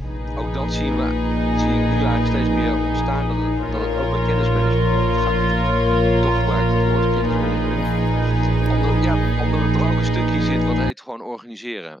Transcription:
0, 0, Header, 1, 7, 480
1, 0, Start_track
1, 0, Tempo, 500000
1, 10466, End_track
2, 0, Start_track
2, 0, Title_t, "Violin section"
2, 0, Program_c, 0, 48
2, 34, Note_on_c, 0, 71, 31
2, 3490, Note_off_c, 0, 71, 0
2, 3529, Note_on_c, 0, 73, 33
2, 6984, Note_off_c, 0, 73, 0
2, 7014, Note_on_c, 0, 71, 36
2, 10466, Note_off_c, 0, 71, 0
2, 10466, End_track
3, 0, Start_track
3, 0, Title_t, "Violin section"
3, 0, Program_c, 1, 48
3, 45, Note_on_c, 1, 68, 32
3, 3496, Note_off_c, 1, 68, 0
3, 3544, Note_on_c, 1, 70, 34
3, 6991, Note_off_c, 1, 70, 0
3, 7022, Note_on_c, 1, 68, 37
3, 10466, Note_off_c, 1, 68, 0
3, 10466, End_track
4, 0, Start_track
4, 0, Title_t, "Viola section"
4, 0, Program_c, 2, 48
4, 39, Note_on_c, 2, 63, 35
4, 3493, Note_off_c, 2, 63, 0
4, 3532, Note_on_c, 2, 65, 35
4, 7016, Note_on_c, 2, 63, 40
4, 7024, Note_off_c, 2, 65, 0
4, 10466, Note_off_c, 2, 63, 0
4, 10466, End_track
5, 0, Start_track
5, 0, Title_t, "Cello section"
5, 0, Program_c, 3, 48
5, 46, Note_on_c, 3, 46, 33
5, 3497, Note_off_c, 3, 46, 0
5, 3529, Note_on_c, 3, 46, 36
5, 6984, Note_off_c, 3, 46, 0
5, 7016, Note_on_c, 3, 46, 38
5, 10466, Note_off_c, 3, 46, 0
5, 10466, End_track
6, 0, Start_track
6, 0, Title_t, "Double bass section"
6, 0, Program_c, 4, 48
6, 44, Note_on_c, 4, 34, 30
6, 3496, Note_off_c, 4, 34, 0
6, 3527, Note_on_c, 4, 34, 33
6, 6983, Note_off_c, 4, 34, 0
6, 7019, Note_on_c, 4, 34, 39
6, 10466, Note_off_c, 4, 34, 0
6, 10466, End_track
7, 0, Start_track
7, 0, Title_t, "Sub bass"
7, 0, Program_c, 5, 38
7, 38, Note_on_c, 5, 34, 52
7, 3493, Note_off_c, 5, 34, 0
7, 3533, Note_on_c, 5, 34, 51
7, 6986, Note_off_c, 5, 34, 0
7, 7019, Note_on_c, 5, 34, 54
7, 10466, Note_off_c, 5, 34, 0
7, 10466, End_track
0, 0, End_of_file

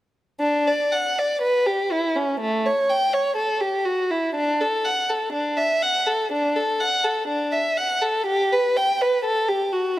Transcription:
0, 0, Header, 1, 2, 480
1, 0, Start_track
1, 0, Key_signature, 2, "major"
1, 0, Tempo, 1032702
1, 185, Time_signature, 4, 2, 24, 8
1, 659, Tempo, 977199
1, 4870, End_track
2, 0, Start_track
2, 0, Title_t, "Violin"
2, 0, Program_c, 0, 40
2, 187, Note_on_c, 0, 62, 63
2, 306, Note_off_c, 0, 62, 0
2, 314, Note_on_c, 0, 74, 47
2, 429, Note_off_c, 0, 74, 0
2, 429, Note_on_c, 0, 78, 52
2, 544, Note_off_c, 0, 78, 0
2, 550, Note_on_c, 0, 74, 50
2, 657, Note_on_c, 0, 71, 59
2, 662, Note_off_c, 0, 74, 0
2, 777, Note_off_c, 0, 71, 0
2, 779, Note_on_c, 0, 67, 48
2, 900, Note_off_c, 0, 67, 0
2, 900, Note_on_c, 0, 64, 49
2, 1021, Note_off_c, 0, 64, 0
2, 1022, Note_on_c, 0, 61, 44
2, 1141, Note_off_c, 0, 61, 0
2, 1142, Note_on_c, 0, 57, 61
2, 1258, Note_off_c, 0, 57, 0
2, 1269, Note_on_c, 0, 73, 47
2, 1383, Note_off_c, 0, 73, 0
2, 1386, Note_on_c, 0, 79, 52
2, 1501, Note_off_c, 0, 79, 0
2, 1502, Note_on_c, 0, 73, 49
2, 1614, Note_on_c, 0, 69, 53
2, 1619, Note_off_c, 0, 73, 0
2, 1732, Note_off_c, 0, 69, 0
2, 1733, Note_on_c, 0, 67, 46
2, 1853, Note_off_c, 0, 67, 0
2, 1854, Note_on_c, 0, 66, 46
2, 1973, Note_off_c, 0, 66, 0
2, 1979, Note_on_c, 0, 64, 45
2, 2094, Note_off_c, 0, 64, 0
2, 2098, Note_on_c, 0, 62, 61
2, 2212, Note_off_c, 0, 62, 0
2, 2225, Note_on_c, 0, 69, 52
2, 2338, Note_off_c, 0, 69, 0
2, 2343, Note_on_c, 0, 78, 54
2, 2458, Note_off_c, 0, 78, 0
2, 2466, Note_on_c, 0, 69, 47
2, 2579, Note_on_c, 0, 62, 54
2, 2581, Note_off_c, 0, 69, 0
2, 2695, Note_off_c, 0, 62, 0
2, 2699, Note_on_c, 0, 76, 52
2, 2818, Note_off_c, 0, 76, 0
2, 2824, Note_on_c, 0, 78, 55
2, 2940, Note_off_c, 0, 78, 0
2, 2943, Note_on_c, 0, 69, 48
2, 3059, Note_off_c, 0, 69, 0
2, 3069, Note_on_c, 0, 62, 56
2, 3180, Note_off_c, 0, 62, 0
2, 3185, Note_on_c, 0, 69, 49
2, 3301, Note_off_c, 0, 69, 0
2, 3303, Note_on_c, 0, 78, 55
2, 3419, Note_off_c, 0, 78, 0
2, 3420, Note_on_c, 0, 69, 50
2, 3536, Note_off_c, 0, 69, 0
2, 3538, Note_on_c, 0, 62, 54
2, 3653, Note_off_c, 0, 62, 0
2, 3656, Note_on_c, 0, 76, 47
2, 3775, Note_off_c, 0, 76, 0
2, 3779, Note_on_c, 0, 78, 53
2, 3898, Note_off_c, 0, 78, 0
2, 3899, Note_on_c, 0, 69, 49
2, 4021, Note_off_c, 0, 69, 0
2, 4021, Note_on_c, 0, 67, 66
2, 4142, Note_off_c, 0, 67, 0
2, 4149, Note_on_c, 0, 71, 55
2, 4266, Note_on_c, 0, 79, 56
2, 4267, Note_off_c, 0, 71, 0
2, 4385, Note_off_c, 0, 79, 0
2, 4390, Note_on_c, 0, 71, 50
2, 4503, Note_on_c, 0, 69, 62
2, 4506, Note_off_c, 0, 71, 0
2, 4620, Note_off_c, 0, 69, 0
2, 4621, Note_on_c, 0, 67, 53
2, 4739, Note_on_c, 0, 66, 48
2, 4741, Note_off_c, 0, 67, 0
2, 4859, Note_off_c, 0, 66, 0
2, 4870, End_track
0, 0, End_of_file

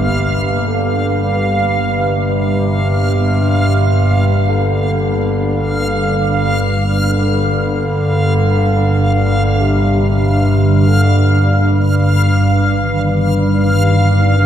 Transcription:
0, 0, Header, 1, 5, 480
1, 0, Start_track
1, 0, Tempo, 500000
1, 13879, End_track
2, 0, Start_track
2, 0, Title_t, "Synth texture"
2, 0, Program_c, 0, 99
2, 0, Note_on_c, 0, 77, 80
2, 13879, Note_off_c, 0, 77, 0
2, 13879, End_track
3, 0, Start_track
3, 0, Title_t, "Analog synth pad"
3, 0, Program_c, 1, 89
3, 0, Note_on_c, 1, 50, 78
3, 0, Note_on_c, 1, 58, 61
3, 0, Note_on_c, 1, 67, 66
3, 11655, Note_off_c, 1, 58, 0
3, 11656, Note_off_c, 1, 67, 0
3, 11661, Note_off_c, 1, 50, 0
3, 11671, Note_on_c, 1, 43, 60
3, 12098, Note_on_c, 1, 51, 70
3, 13128, Note_on_c, 1, 67, 77
3, 13879, Note_off_c, 1, 43, 0
3, 13879, Note_off_c, 1, 51, 0
3, 13879, Note_off_c, 1, 67, 0
3, 13879, End_track
4, 0, Start_track
4, 0, Title_t, "Bass clarinet"
4, 0, Program_c, 2, 71
4, 0, Note_on_c, 2, 48, 89
4, 648, Note_on_c, 2, 50, 77
4, 663, Note_off_c, 2, 48, 0
4, 1557, Note_off_c, 2, 50, 0
4, 1853, Note_on_c, 2, 48, 91
4, 4312, Note_on_c, 2, 50, 82
4, 4327, Note_off_c, 2, 48, 0
4, 6500, Note_off_c, 2, 50, 0
4, 6766, Note_on_c, 2, 50, 84
4, 9227, Note_on_c, 2, 48, 78
4, 9241, Note_off_c, 2, 50, 0
4, 10445, Note_on_c, 2, 50, 68
4, 10459, Note_off_c, 2, 48, 0
4, 11357, Note_off_c, 2, 50, 0
4, 13879, End_track
5, 0, Start_track
5, 0, Title_t, "Synth drone"
5, 0, Program_c, 3, 95
5, 0, Note_on_c, 3, 31, 69
5, 0, Note_on_c, 3, 43, 72
5, 13879, Note_off_c, 3, 31, 0
5, 13879, Note_off_c, 3, 43, 0
5, 13879, End_track
0, 0, End_of_file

